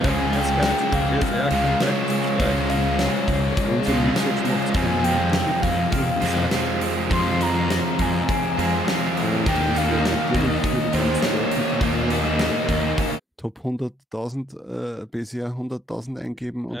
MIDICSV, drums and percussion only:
0, 0, Header, 1, 2, 480
1, 0, Start_track
1, 0, Key_signature, -4, "minor"
1, 0, Tempo, 587659
1, 42, Time_signature, 4, 2, 24, 8
1, 10780, End_track
2, 0, Start_track
2, 0, Title_t, "Drums"
2, 34, Note_on_c, 9, 46, 76
2, 36, Note_on_c, 9, 36, 103
2, 116, Note_off_c, 9, 46, 0
2, 118, Note_off_c, 9, 36, 0
2, 271, Note_on_c, 9, 46, 57
2, 352, Note_off_c, 9, 46, 0
2, 512, Note_on_c, 9, 38, 100
2, 512, Note_on_c, 9, 46, 79
2, 594, Note_off_c, 9, 38, 0
2, 594, Note_off_c, 9, 46, 0
2, 755, Note_on_c, 9, 36, 85
2, 757, Note_on_c, 9, 46, 59
2, 837, Note_off_c, 9, 36, 0
2, 839, Note_off_c, 9, 46, 0
2, 992, Note_on_c, 9, 46, 73
2, 994, Note_on_c, 9, 36, 112
2, 1073, Note_off_c, 9, 46, 0
2, 1076, Note_off_c, 9, 36, 0
2, 1230, Note_on_c, 9, 46, 55
2, 1312, Note_off_c, 9, 46, 0
2, 1474, Note_on_c, 9, 38, 96
2, 1474, Note_on_c, 9, 46, 69
2, 1556, Note_off_c, 9, 38, 0
2, 1556, Note_off_c, 9, 46, 0
2, 1715, Note_on_c, 9, 46, 55
2, 1797, Note_off_c, 9, 46, 0
2, 1958, Note_on_c, 9, 36, 110
2, 1962, Note_on_c, 9, 46, 66
2, 2040, Note_off_c, 9, 36, 0
2, 2044, Note_off_c, 9, 46, 0
2, 2203, Note_on_c, 9, 46, 55
2, 2285, Note_off_c, 9, 46, 0
2, 2443, Note_on_c, 9, 38, 93
2, 2443, Note_on_c, 9, 46, 72
2, 2525, Note_off_c, 9, 38, 0
2, 2525, Note_off_c, 9, 46, 0
2, 2678, Note_on_c, 9, 36, 80
2, 2683, Note_on_c, 9, 46, 53
2, 2760, Note_off_c, 9, 36, 0
2, 2764, Note_off_c, 9, 46, 0
2, 2916, Note_on_c, 9, 46, 68
2, 2918, Note_on_c, 9, 36, 108
2, 2998, Note_off_c, 9, 46, 0
2, 2999, Note_off_c, 9, 36, 0
2, 3159, Note_on_c, 9, 46, 50
2, 3241, Note_off_c, 9, 46, 0
2, 3399, Note_on_c, 9, 38, 108
2, 3399, Note_on_c, 9, 46, 63
2, 3480, Note_off_c, 9, 38, 0
2, 3480, Note_off_c, 9, 46, 0
2, 3636, Note_on_c, 9, 46, 54
2, 3718, Note_off_c, 9, 46, 0
2, 3874, Note_on_c, 9, 46, 69
2, 3877, Note_on_c, 9, 36, 102
2, 3956, Note_off_c, 9, 46, 0
2, 3959, Note_off_c, 9, 36, 0
2, 4119, Note_on_c, 9, 46, 58
2, 4201, Note_off_c, 9, 46, 0
2, 4355, Note_on_c, 9, 38, 108
2, 4355, Note_on_c, 9, 46, 69
2, 4437, Note_off_c, 9, 38, 0
2, 4437, Note_off_c, 9, 46, 0
2, 4599, Note_on_c, 9, 46, 53
2, 4600, Note_on_c, 9, 36, 80
2, 4681, Note_off_c, 9, 36, 0
2, 4681, Note_off_c, 9, 46, 0
2, 4837, Note_on_c, 9, 46, 83
2, 4840, Note_on_c, 9, 36, 106
2, 4919, Note_off_c, 9, 46, 0
2, 4922, Note_off_c, 9, 36, 0
2, 5077, Note_on_c, 9, 46, 56
2, 5159, Note_off_c, 9, 46, 0
2, 5320, Note_on_c, 9, 38, 99
2, 5320, Note_on_c, 9, 46, 72
2, 5402, Note_off_c, 9, 38, 0
2, 5402, Note_off_c, 9, 46, 0
2, 5565, Note_on_c, 9, 46, 58
2, 5647, Note_off_c, 9, 46, 0
2, 5807, Note_on_c, 9, 36, 106
2, 5810, Note_on_c, 9, 46, 73
2, 5888, Note_off_c, 9, 36, 0
2, 5892, Note_off_c, 9, 46, 0
2, 6051, Note_on_c, 9, 46, 56
2, 6133, Note_off_c, 9, 46, 0
2, 6293, Note_on_c, 9, 38, 105
2, 6293, Note_on_c, 9, 46, 69
2, 6375, Note_off_c, 9, 38, 0
2, 6375, Note_off_c, 9, 46, 0
2, 6526, Note_on_c, 9, 46, 52
2, 6528, Note_on_c, 9, 36, 78
2, 6608, Note_off_c, 9, 46, 0
2, 6610, Note_off_c, 9, 36, 0
2, 6770, Note_on_c, 9, 36, 106
2, 6771, Note_on_c, 9, 46, 72
2, 6852, Note_off_c, 9, 36, 0
2, 6853, Note_off_c, 9, 46, 0
2, 7016, Note_on_c, 9, 46, 48
2, 7098, Note_off_c, 9, 46, 0
2, 7253, Note_on_c, 9, 38, 105
2, 7253, Note_on_c, 9, 46, 71
2, 7335, Note_off_c, 9, 38, 0
2, 7335, Note_off_c, 9, 46, 0
2, 7492, Note_on_c, 9, 46, 50
2, 7573, Note_off_c, 9, 46, 0
2, 7730, Note_on_c, 9, 36, 98
2, 7731, Note_on_c, 9, 46, 69
2, 7812, Note_off_c, 9, 36, 0
2, 7813, Note_off_c, 9, 46, 0
2, 7975, Note_on_c, 9, 46, 54
2, 8056, Note_off_c, 9, 46, 0
2, 8213, Note_on_c, 9, 38, 99
2, 8213, Note_on_c, 9, 46, 68
2, 8295, Note_off_c, 9, 38, 0
2, 8295, Note_off_c, 9, 46, 0
2, 8450, Note_on_c, 9, 36, 86
2, 8450, Note_on_c, 9, 46, 57
2, 8532, Note_off_c, 9, 36, 0
2, 8532, Note_off_c, 9, 46, 0
2, 8689, Note_on_c, 9, 36, 100
2, 8692, Note_on_c, 9, 46, 75
2, 8771, Note_off_c, 9, 36, 0
2, 8773, Note_off_c, 9, 46, 0
2, 8929, Note_on_c, 9, 46, 59
2, 9010, Note_off_c, 9, 46, 0
2, 9168, Note_on_c, 9, 38, 96
2, 9168, Note_on_c, 9, 46, 74
2, 9250, Note_off_c, 9, 38, 0
2, 9250, Note_off_c, 9, 46, 0
2, 9405, Note_on_c, 9, 46, 59
2, 9486, Note_off_c, 9, 46, 0
2, 9647, Note_on_c, 9, 36, 103
2, 9649, Note_on_c, 9, 46, 70
2, 9728, Note_off_c, 9, 36, 0
2, 9731, Note_off_c, 9, 46, 0
2, 9886, Note_on_c, 9, 46, 54
2, 9968, Note_off_c, 9, 46, 0
2, 10123, Note_on_c, 9, 38, 99
2, 10123, Note_on_c, 9, 46, 75
2, 10205, Note_off_c, 9, 38, 0
2, 10205, Note_off_c, 9, 46, 0
2, 10362, Note_on_c, 9, 36, 82
2, 10364, Note_on_c, 9, 46, 55
2, 10444, Note_off_c, 9, 36, 0
2, 10446, Note_off_c, 9, 46, 0
2, 10602, Note_on_c, 9, 36, 102
2, 10602, Note_on_c, 9, 46, 74
2, 10684, Note_off_c, 9, 36, 0
2, 10684, Note_off_c, 9, 46, 0
2, 10780, End_track
0, 0, End_of_file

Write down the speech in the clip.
Ja, von mir aus können Sie den BSR komplett streichen. Für unseren Research macht es keinen Unterschied, würde man sagen. Und es wird natürlich für die ganzen Leute, die nur äh, Top 100.000 äh, BSR 100.000 eingeben und ja.